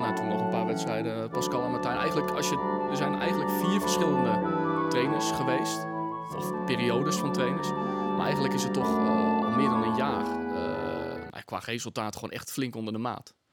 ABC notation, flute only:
X:1
M:6/8
L:1/16
Q:3/8=96
K:D
V:1 name="Flute"
a6 z6 | b2 a4 d'2 b a b2 | _b2 a g a2 b4 c'2 | b2 a4 e'2 d' c' b2 |
a6 z2 b2 c'2 | b2 a4 d'2 b a b2 | _b2 a g a2 b6 | [K:Dlyd] b2 a4 d'2 c' b a2 |
g6 z6 |]